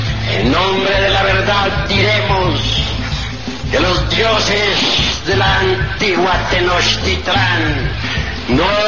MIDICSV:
0, 0, Header, 1, 4, 480
1, 0, Start_track
1, 0, Key_signature, 0, "minor"
1, 0, Tempo, 674157
1, 60, Time_signature, 4, 2, 24, 8
1, 6291, End_track
2, 0, Start_track
2, 0, Title_t, "Harpsichord"
2, 0, Program_c, 0, 6
2, 39, Note_on_c, 0, 57, 67
2, 57, Note_on_c, 0, 60, 67
2, 73, Note_on_c, 0, 65, 63
2, 87, Note_on_c, 0, 69, 79
2, 984, Note_off_c, 0, 57, 0
2, 992, Note_off_c, 0, 60, 0
2, 998, Note_on_c, 0, 57, 82
2, 1001, Note_off_c, 0, 65, 0
2, 1007, Note_off_c, 0, 69, 0
2, 1017, Note_on_c, 0, 60, 78
2, 1032, Note_on_c, 0, 65, 78
2, 1045, Note_on_c, 0, 69, 90
2, 1943, Note_off_c, 0, 57, 0
2, 1952, Note_off_c, 0, 60, 0
2, 1958, Note_on_c, 0, 57, 66
2, 1960, Note_off_c, 0, 65, 0
2, 1966, Note_off_c, 0, 69, 0
2, 1972, Note_on_c, 0, 60, 61
2, 1987, Note_on_c, 0, 64, 59
2, 2003, Note_on_c, 0, 69, 74
2, 2903, Note_off_c, 0, 57, 0
2, 2910, Note_off_c, 0, 60, 0
2, 2917, Note_off_c, 0, 64, 0
2, 2917, Note_on_c, 0, 57, 87
2, 2925, Note_off_c, 0, 69, 0
2, 2934, Note_on_c, 0, 60, 80
2, 2950, Note_on_c, 0, 64, 74
2, 2965, Note_on_c, 0, 69, 86
2, 3863, Note_off_c, 0, 57, 0
2, 3871, Note_off_c, 0, 60, 0
2, 3879, Note_off_c, 0, 64, 0
2, 3882, Note_on_c, 0, 57, 69
2, 3886, Note_off_c, 0, 69, 0
2, 3896, Note_on_c, 0, 60, 63
2, 3912, Note_on_c, 0, 64, 65
2, 3928, Note_on_c, 0, 69, 82
2, 4825, Note_off_c, 0, 57, 0
2, 4832, Note_off_c, 0, 60, 0
2, 4837, Note_on_c, 0, 57, 90
2, 4840, Note_off_c, 0, 64, 0
2, 4848, Note_off_c, 0, 69, 0
2, 4854, Note_on_c, 0, 60, 77
2, 4870, Note_on_c, 0, 64, 81
2, 4884, Note_on_c, 0, 69, 95
2, 5782, Note_off_c, 0, 57, 0
2, 5791, Note_off_c, 0, 60, 0
2, 5798, Note_on_c, 0, 57, 76
2, 5799, Note_off_c, 0, 64, 0
2, 5806, Note_off_c, 0, 69, 0
2, 5815, Note_on_c, 0, 60, 66
2, 5831, Note_on_c, 0, 65, 65
2, 5845, Note_on_c, 0, 69, 73
2, 6291, Note_off_c, 0, 57, 0
2, 6291, Note_off_c, 0, 60, 0
2, 6291, Note_off_c, 0, 65, 0
2, 6291, Note_off_c, 0, 69, 0
2, 6291, End_track
3, 0, Start_track
3, 0, Title_t, "Fingered electric bass"
3, 0, Program_c, 1, 33
3, 0, Note_on_c, 1, 45, 78
3, 518, Note_off_c, 1, 45, 0
3, 667, Note_on_c, 1, 33, 90
3, 765, Note_off_c, 1, 33, 0
3, 774, Note_on_c, 1, 33, 71
3, 892, Note_off_c, 1, 33, 0
3, 908, Note_on_c, 1, 33, 86
3, 1144, Note_off_c, 1, 33, 0
3, 1144, Note_on_c, 1, 40, 93
3, 1244, Note_off_c, 1, 40, 0
3, 1389, Note_on_c, 1, 45, 82
3, 1632, Note_off_c, 1, 45, 0
3, 1632, Note_on_c, 1, 40, 83
3, 1728, Note_off_c, 1, 40, 0
3, 1739, Note_on_c, 1, 45, 76
3, 1854, Note_off_c, 1, 45, 0
3, 1868, Note_on_c, 1, 33, 87
3, 2438, Note_off_c, 1, 33, 0
3, 2587, Note_on_c, 1, 33, 97
3, 2685, Note_off_c, 1, 33, 0
3, 2694, Note_on_c, 1, 33, 70
3, 2812, Note_off_c, 1, 33, 0
3, 2827, Note_on_c, 1, 33, 95
3, 3397, Note_off_c, 1, 33, 0
3, 3788, Note_on_c, 1, 45, 77
3, 4358, Note_off_c, 1, 45, 0
3, 4507, Note_on_c, 1, 33, 97
3, 4605, Note_off_c, 1, 33, 0
3, 4620, Note_on_c, 1, 33, 78
3, 4735, Note_off_c, 1, 33, 0
3, 4750, Note_on_c, 1, 33, 86
3, 4990, Note_off_c, 1, 33, 0
3, 4990, Note_on_c, 1, 40, 94
3, 5087, Note_off_c, 1, 40, 0
3, 5233, Note_on_c, 1, 45, 80
3, 5800, Note_off_c, 1, 45, 0
3, 6291, End_track
4, 0, Start_track
4, 0, Title_t, "Drums"
4, 57, Note_on_c, 9, 42, 81
4, 58, Note_on_c, 9, 36, 94
4, 128, Note_off_c, 9, 42, 0
4, 129, Note_off_c, 9, 36, 0
4, 298, Note_on_c, 9, 42, 63
4, 305, Note_on_c, 9, 36, 89
4, 369, Note_off_c, 9, 42, 0
4, 376, Note_off_c, 9, 36, 0
4, 541, Note_on_c, 9, 42, 95
4, 552, Note_on_c, 9, 38, 113
4, 612, Note_off_c, 9, 42, 0
4, 623, Note_off_c, 9, 38, 0
4, 773, Note_on_c, 9, 42, 53
4, 845, Note_off_c, 9, 42, 0
4, 1020, Note_on_c, 9, 42, 86
4, 1091, Note_off_c, 9, 42, 0
4, 1165, Note_on_c, 9, 38, 35
4, 1236, Note_off_c, 9, 38, 0
4, 1256, Note_on_c, 9, 36, 85
4, 1262, Note_on_c, 9, 42, 75
4, 1327, Note_off_c, 9, 36, 0
4, 1333, Note_off_c, 9, 42, 0
4, 1400, Note_on_c, 9, 38, 36
4, 1471, Note_off_c, 9, 38, 0
4, 1499, Note_on_c, 9, 42, 71
4, 1570, Note_off_c, 9, 42, 0
4, 1630, Note_on_c, 9, 36, 85
4, 1702, Note_off_c, 9, 36, 0
4, 1736, Note_on_c, 9, 36, 91
4, 1738, Note_on_c, 9, 42, 68
4, 1807, Note_off_c, 9, 36, 0
4, 1810, Note_off_c, 9, 42, 0
4, 1886, Note_on_c, 9, 38, 35
4, 1958, Note_off_c, 9, 38, 0
4, 1978, Note_on_c, 9, 36, 108
4, 1982, Note_on_c, 9, 42, 80
4, 2049, Note_off_c, 9, 36, 0
4, 2053, Note_off_c, 9, 42, 0
4, 2125, Note_on_c, 9, 38, 44
4, 2197, Note_off_c, 9, 38, 0
4, 2218, Note_on_c, 9, 36, 91
4, 2218, Note_on_c, 9, 42, 66
4, 2289, Note_off_c, 9, 36, 0
4, 2289, Note_off_c, 9, 42, 0
4, 2367, Note_on_c, 9, 38, 36
4, 2438, Note_off_c, 9, 38, 0
4, 2457, Note_on_c, 9, 42, 86
4, 2473, Note_on_c, 9, 38, 110
4, 2528, Note_off_c, 9, 42, 0
4, 2544, Note_off_c, 9, 38, 0
4, 2587, Note_on_c, 9, 36, 72
4, 2659, Note_off_c, 9, 36, 0
4, 2698, Note_on_c, 9, 42, 53
4, 2712, Note_on_c, 9, 38, 32
4, 2769, Note_off_c, 9, 42, 0
4, 2783, Note_off_c, 9, 38, 0
4, 2826, Note_on_c, 9, 36, 87
4, 2897, Note_off_c, 9, 36, 0
4, 2936, Note_on_c, 9, 42, 83
4, 3007, Note_off_c, 9, 42, 0
4, 3079, Note_on_c, 9, 38, 45
4, 3151, Note_off_c, 9, 38, 0
4, 3176, Note_on_c, 9, 42, 55
4, 3248, Note_off_c, 9, 42, 0
4, 3414, Note_on_c, 9, 42, 78
4, 3429, Note_on_c, 9, 38, 94
4, 3485, Note_off_c, 9, 42, 0
4, 3500, Note_off_c, 9, 38, 0
4, 3549, Note_on_c, 9, 36, 91
4, 3620, Note_off_c, 9, 36, 0
4, 3653, Note_on_c, 9, 42, 65
4, 3725, Note_off_c, 9, 42, 0
4, 3797, Note_on_c, 9, 38, 42
4, 3868, Note_off_c, 9, 38, 0
4, 3891, Note_on_c, 9, 42, 80
4, 3893, Note_on_c, 9, 36, 111
4, 3962, Note_off_c, 9, 42, 0
4, 3964, Note_off_c, 9, 36, 0
4, 4134, Note_on_c, 9, 36, 84
4, 4141, Note_on_c, 9, 42, 67
4, 4205, Note_off_c, 9, 36, 0
4, 4212, Note_off_c, 9, 42, 0
4, 4377, Note_on_c, 9, 42, 82
4, 4390, Note_on_c, 9, 38, 98
4, 4448, Note_off_c, 9, 42, 0
4, 4461, Note_off_c, 9, 38, 0
4, 4612, Note_on_c, 9, 42, 65
4, 4684, Note_off_c, 9, 42, 0
4, 4853, Note_on_c, 9, 42, 86
4, 4924, Note_off_c, 9, 42, 0
4, 4997, Note_on_c, 9, 38, 37
4, 5068, Note_off_c, 9, 38, 0
4, 5094, Note_on_c, 9, 42, 66
4, 5165, Note_off_c, 9, 42, 0
4, 5237, Note_on_c, 9, 38, 117
4, 5308, Note_off_c, 9, 38, 0
4, 5335, Note_on_c, 9, 42, 84
4, 5406, Note_off_c, 9, 42, 0
4, 5465, Note_on_c, 9, 36, 85
4, 5536, Note_off_c, 9, 36, 0
4, 5576, Note_on_c, 9, 36, 96
4, 5576, Note_on_c, 9, 42, 66
4, 5647, Note_off_c, 9, 36, 0
4, 5648, Note_off_c, 9, 42, 0
4, 5722, Note_on_c, 9, 38, 43
4, 5793, Note_off_c, 9, 38, 0
4, 5817, Note_on_c, 9, 36, 113
4, 5822, Note_on_c, 9, 42, 87
4, 5889, Note_off_c, 9, 36, 0
4, 5893, Note_off_c, 9, 42, 0
4, 5960, Note_on_c, 9, 38, 37
4, 6031, Note_off_c, 9, 38, 0
4, 6058, Note_on_c, 9, 42, 63
4, 6066, Note_on_c, 9, 36, 87
4, 6129, Note_off_c, 9, 42, 0
4, 6137, Note_off_c, 9, 36, 0
4, 6208, Note_on_c, 9, 38, 35
4, 6279, Note_off_c, 9, 38, 0
4, 6291, End_track
0, 0, End_of_file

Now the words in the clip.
En nombre de la verdad diremos que los dioses de la antigua Tenochtitlán no